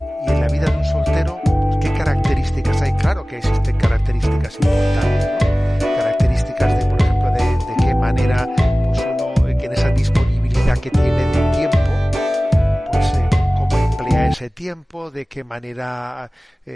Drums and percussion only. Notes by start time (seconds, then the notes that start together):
0.28 closed hi-hat
0.49 closed hi-hat
0.66 kick, cross-stick, closed hi-hat
1.06 closed hi-hat
1.27 closed hi-hat
1.46 kick, closed hi-hat
1.85 closed hi-hat
2.06 closed hi-hat
2.24 kick, cross-stick, closed hi-hat
2.65 closed hi-hat
2.85 closed hi-hat
3.03 kick, closed hi-hat
3.44 closed hi-hat
3.65 closed hi-hat
3.83 kick, cross-stick, closed hi-hat
4.23 closed hi-hat
4.44 closed hi-hat
4.62 kick, closed hi-hat, crash
5.01 closed hi-hat
5.21 closed hi-hat
5.40 kick, cross-stick, closed hi-hat
5.80 closed hi-hat
6.01 closed hi-hat
6.20 kick, closed hi-hat
6.60 closed hi-hat
6.81 closed hi-hat
7.00 kick, cross-stick, closed hi-hat
7.39 open hi-hat
7.60 closed hi-hat
7.79 kick, closed hi-hat
8.18 closed hi-hat
8.38 closed hi-hat
8.58 kick, cross-stick, closed hi-hat
8.98 closed hi-hat
9.19 closed hi-hat
9.36 kick, closed hi-hat
9.77 closed hi-hat
9.98 closed hi-hat
10.15 kick, cross-stick, closed hi-hat
10.54 open hi-hat
10.76 closed hi-hat
10.94 kick, closed hi-hat
11.33 closed hi-hat
11.54 closed hi-hat
11.72 kick, cross-stick, closed hi-hat
12.13 closed hi-hat
12.34 closed hi-hat
12.52 kick, closed hi-hat
12.93 closed hi-hat
13.14 closed hi-hat
13.32 kick, cross-stick, closed hi-hat
13.70 open hi-hat
13.92 closed hi-hat
14.11 kick, closed hi-hat